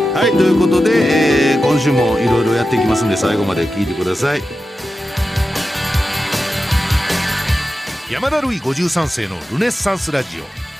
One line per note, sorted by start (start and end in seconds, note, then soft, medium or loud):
0.00 0.29 E3 medium
0.00 0.31 G3 medium
0.00 0.32 B3 medium
0.00 0.33 D4 medium
0.00 0.19 G4 loud
0.00 0.34 F#5 medium
0.22 0.95 B4 medium
0.33 0.93 E3 medium
0.33 0.99 G3 medium
0.33 0.98 B3 medium
0.33 1.00 D4 medium
0.37 1.00 F#4 medium
0.94 3.16 E3 medium
0.94 3.17 A3 medium
0.99 3.19 B3 medium
0.99 3.20 C#4 medium
0.99 1.29 E4 loud
1.04 1.09 F#4 medium
1.10 3.24 G4 medium
1.30 1.59 G4 medium
1.63 1.92 B4 medium
1.95 2.25 A4 medium
1.95 2.25 G5 medium
2.27 2.74 G4 medium
2.27 2.57 A5 medium
2.59 2.76 G5 medium
2.77 2.88 F#4 medium
2.77 2.90 F#5 medium
2.88 3.18 E4 medium
2.88 3.21 E5 medium
3.20 3.53 E3 medium
3.20 3.54 A3 medium
3.20 3.54 B3 medium
3.20 3.55 C#4 medium
3.20 3.52 C#5 medium
3.25 3.56 E4 medium
3.56 3.84 E4 loud
3.87 4.15 G4 medium
4.19 4.47 B4 medium
4.50 4.79 A4 medium
4.83 5.30 G4 medium
5.32 6.06 B4 medium
6.10 6.39 E4 loud
6.43 6.72 G4 medium
6.74 7.03 B4 medium
7.06 7.35 A4 medium
7.38 7.85 G4 medium
7.88 8.00 F#4 medium
8.03 8.31 E4 medium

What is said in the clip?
はいということで、えー今週もいろいろやっていきますんで最後まで聞いてください。山田るい53世のルネッサンスラジオ。